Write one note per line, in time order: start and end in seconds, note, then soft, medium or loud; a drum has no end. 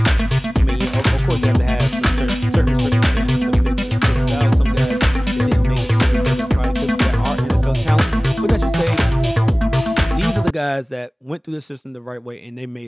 0.00 7.51 B3 medium
0.00 7.51 B4 medium
0.06 0.17 A1 medium
0.06 kick loud
0.06 snare loud
0.06 clap loud
0.06 closed hi-hat medium
0.06 cabasa soft
0.06 shaker medium
0.19 0.26 A3 loud
0.19 cross-stick medium
0.19 snare soft
0.19 closed hi-hat soft
0.31 0.38 C3 medium
0.31 cross-stick medium
0.31 open hi-hat medium
0.31 cabasa medium
0.31 shaker medium
0.44 0.50 A3 medium
0.44 closed hi-hat medium
0.44 cabasa medium
0.55 0.63 A1 loud
0.55 kick loud
0.55 closed hi-hat medium
0.55 cabasa soft
0.55 shaker medium
0.69 0.75 C4 medium
0.69 cross-stick medium
0.69 closed hi-hat soft
0.80 0.85 G3 loud
0.80 snare medium
0.80 open hi-hat loud
0.80 cabasa medium
0.80 shaker medium
0.87 snare medium
0.87 shaker medium
0.93 1.00 A2 medium
0.93 snare medium
0.93 closed hi-hat medium
0.93 cabasa medium
0.93 shaker medium
0.99 snare medium
0.99 shaker medium
1.05 1.16 A2 medium
1.05 kick loud
1.05 cross-stick medium
1.05 snare loud
1.05 clap loud
1.05 closed hi-hat medium
1.05 cabasa soft
1.05 shaker medium
1.18 1.32 C3 medium
1.18 closed hi-hat soft
1.30 1.37 A2 loud
1.30 open hi-hat medium
1.30 cabasa medium
1.30 shaker medium
1.43 1.56 A2 loud
1.43 cross-stick medium
1.43 cabasa medium
1.55 1.66 A1 medium
1.55 kick loud
1.55 closed hi-hat medium
1.55 cabasa soft
1.55 shaker medium
1.68 1.74 A3 loud
1.68 closed hi-hat soft
1.80 1.87 C3 loud
1.80 cross-stick medium
1.80 open hi-hat medium
1.80 open hi-hat loud
1.80 cabasa medium
1.93 1.99 A3 medium
1.93 closed hi-hat soft
1.93 cabasa medium
2.04 2.12 A1 loud
2.04 kick loud
2.04 snare loud
2.04 clap loud
2.04 closed hi-hat medium
2.04 cabasa soft
2.04 shaker medium
2.18 2.24 C4 medium
2.18 cross-stick medium
2.18 closed hi-hat soft
2.29 2.34 G3 loud
2.29 clap soft
2.29 open hi-hat medium
2.29 cabasa medium
2.29 shaker medium
2.42 2.49 A2 medium
2.42 closed hi-hat medium
2.42 cabasa medium
2.54 2.65 A2 medium
2.54 kick loud
2.54 cross-stick medium
2.54 closed hi-hat medium
2.54 cabasa soft
2.54 shaker medium
2.67 2.80 C3 medium
2.67 cross-stick medium
2.67 closed hi-hat soft
2.79 2.86 A2 loud
2.79 open hi-hat loud
2.79 cabasa medium
2.79 shaker medium
2.92 3.05 A2 loud
2.92 cross-stick medium
2.92 closed hi-hat medium
2.92 cabasa medium
3.04 3.14 A1 medium
3.04 kick loud
3.04 snare loud
3.04 clap loud
3.04 closed hi-hat medium
3.04 cabasa soft
3.04 shaker medium
3.17 3.23 A3 loud
3.17 cross-stick medium
3.17 closed hi-hat soft
3.28 3.36 C3 loud
3.28 cross-stick medium
3.28 open hi-hat medium
3.28 cabasa medium
3.28 shaker medium
3.41 3.48 A3 medium
3.41 closed hi-hat medium
3.41 cabasa medium
3.53 3.60 A1 loud
3.53 kick loud
3.53 closed hi-hat medium
3.53 cabasa soft
3.53 shaker medium
3.66 3.73 C4 medium
3.66 cross-stick medium
3.66 closed hi-hat soft
3.78 3.82 G3 loud
3.78 open hi-hat loud
3.78 cabasa loud
3.78 shaker medium
3.90 3.97 A2 medium
3.90 closed hi-hat soft
3.90 cabasa medium
4.03 4.14 A2 medium
4.03 kick loud
4.03 cross-stick medium
4.03 snare loud
4.03 clap loud
4.03 closed hi-hat medium
4.03 cabasa soft
4.03 shaker medium
4.16 4.29 C3 medium
4.16 cross-stick medium
4.16 snare soft
4.16 closed hi-hat soft
4.28 4.35 A2 loud
4.28 open hi-hat medium
4.28 cabasa medium
4.28 shaker medium
4.41 4.54 A2 loud
4.41 cross-stick medium
4.41 closed hi-hat medium
4.41 cabasa medium
4.52 4.63 A1 medium
4.52 kick loud
4.52 closed hi-hat medium
4.52 cabasa soft
4.52 shaker medium
4.65 4.72 A3 loud
4.65 closed hi-hat soft
4.77 4.84 C3 loud
4.77 cross-stick medium
4.77 snare soft
4.77 open hi-hat loud
4.77 cabasa medium
4.77 shaker medium
4.90 4.97 A3 medium
4.90 snare soft
4.90 closed hi-hat medium
4.90 cabasa soft
5.01 5.09 A1 loud
5.01 kick loud
5.01 snare loud
5.01 clap loud
5.01 closed hi-hat medium
5.01 cabasa soft
5.01 shaker medium
5.15 5.21 C4 medium
5.15 cross-stick medium
5.15 closed hi-hat soft
5.27 5.31 G3 loud
5.27 open hi-hat medium
5.27 cabasa medium
5.27 shaker medium
5.40 5.46 A2 medium
5.40 cross-stick medium
5.40 closed hi-hat medium
5.40 cabasa medium
5.52 5.62 A2 medium
5.52 kick loud
5.52 cross-stick medium
5.52 closed hi-hat medium
5.52 cabasa soft
5.52 shaker medium
5.65 5.78 C3 medium
5.65 closed hi-hat soft
5.76 5.83 A2 loud
5.76 open hi-hat loud
5.76 open hi-hat medium
5.76 cabasa medium
5.89 6.03 A2 loud
5.89 cross-stick medium
5.89 closed hi-hat soft
5.89 cabasa soft
6.00 6.12 A1 medium
6.00 kick loud
6.00 snare loud
6.00 clap loud
6.00 closed hi-hat medium
6.00 cabasa soft
6.00 shaker medium
6.14 6.21 A3 loud
6.14 closed hi-hat soft
6.26 6.33 C3 loud
6.26 cross-stick medium
6.26 clap soft
6.26 open hi-hat medium
6.26 cabasa medium
6.26 shaker medium
6.39 6.45 A3 medium
6.39 closed hi-hat soft
6.39 cabasa medium
6.51 6.58 A1 loud
6.51 kick loud
6.51 closed hi-hat medium
6.51 cabasa soft
6.51 shaker medium
6.64 6.70 C4 medium
6.64 cross-stick medium
6.64 closed hi-hat soft
6.75 6.83 A3 medium
6.75 open hi-hat loud
6.75 cabasa loud
6.75 shaker medium
6.88 6.95 A3 loud
6.88 closed hi-hat soft
6.88 cabasa medium
7.00 7.07 A3 loud
7.00 kick loud
7.00 cross-stick medium
7.00 snare loud
7.00 clap loud
7.00 closed hi-hat medium
7.00 cabasa soft
7.00 shaker medium
7.13 7.23 A2 medium
7.13 cross-stick medium
7.13 closed hi-hat soft
7.25 7.36 G3 medium
7.25 open hi-hat medium
7.25 cabasa medium
7.25 shaker medium
7.38 7.44 B2 medium
7.38 cross-stick medium
7.38 closed hi-hat soft
7.38 cabasa soft
7.50 7.61 A2 medium
7.50 10.51 E4 medium
7.50 10.51 E5 medium
7.50 kick loud
7.50 cross-stick medium
7.50 closed hi-hat medium
7.50 cabasa soft
7.50 shaker medium
7.63 7.76 C3 medium
7.63 closed hi-hat soft
7.74 7.82 A2 loud
7.74 open hi-hat loud
7.74 cabasa medium
7.74 shaker medium
7.87 8.01 A2 loud
7.87 cross-stick medium
7.87 closed hi-hat soft
7.87 cabasa medium
7.99 8.10 A1 medium
7.99 kick loud
7.99 snare loud
7.99 clap loud
7.99 closed hi-hat medium
7.99 cabasa soft
7.99 shaker medium
8.12 8.19 A3 loud
8.12 cross-stick medium
8.12 snare soft
8.12 closed hi-hat soft
8.24 8.31 C3 loud
8.24 cross-stick medium
8.24 open hi-hat medium
8.24 cabasa medium
8.24 shaker medium
8.37 8.44 A3 medium
8.37 closed hi-hat soft
8.37 cabasa medium
8.49 8.56 A1 loud
8.49 kick loud
8.49 closed hi-hat medium
8.49 cabasa soft
8.49 shaker medium
8.62 8.68 C4 medium
8.62 cross-stick medium
8.62 closed hi-hat soft
8.74 8.81 E3 loud
8.74 snare medium
8.74 open hi-hat loud
8.74 cabasa loud
8.74 shaker medium
8.80 snare medium
8.80 shaker medium
8.87 8.93 A2 medium
8.87 snare medium
8.87 closed hi-hat soft
8.87 cabasa medium
8.87 shaker medium
8.93 snare medium
8.93 shaker medium
8.98 9.09 A2 medium
8.98 kick loud
8.98 cross-stick medium
8.98 snare loud
8.98 clap loud
8.98 closed hi-hat medium
8.98 cabasa soft
9.11 9.25 C3 medium
9.11 closed hi-hat soft
9.23 9.30 A2 loud
9.23 open hi-hat medium
9.23 cabasa medium
9.23 shaker medium
9.36 9.49 A2 loud
9.36 cross-stick medium
9.36 closed hi-hat soft
9.36 cabasa soft
9.48 9.59 A1 medium
9.48 kick loud
9.48 closed hi-hat medium
9.48 cabasa soft
9.48 shaker medium
9.61 9.68 A3 loud
9.61 closed hi-hat soft
9.73 9.80 C3 loud
9.73 cross-stick medium
9.73 open hi-hat loud
9.73 open hi-hat medium
9.73 cabasa medium
9.86 9.92 A3 medium
9.86 closed hi-hat medium
9.86 cabasa medium
9.98 10.05 A1 loud
9.98 kick loud
9.98 snare loud
9.98 clap loud
9.98 closed hi-hat medium
9.98 cabasa soft
9.98 shaker medium
10.11 10.17 C4 medium
10.11 cross-stick medium
10.11 closed hi-hat soft
10.22 10.30 E3 loud
10.22 clap soft
10.22 open hi-hat medium
10.22 cabasa medium
10.22 shaker medium
10.36 10.42 A2 medium
10.36 closed hi-hat medium
10.36 cabasa soft
10.47 10.51 A2 medium
10.47 kick loud
10.47 cross-stick medium
10.47 closed hi-hat medium
10.47 cabasa soft
10.47 shaker medium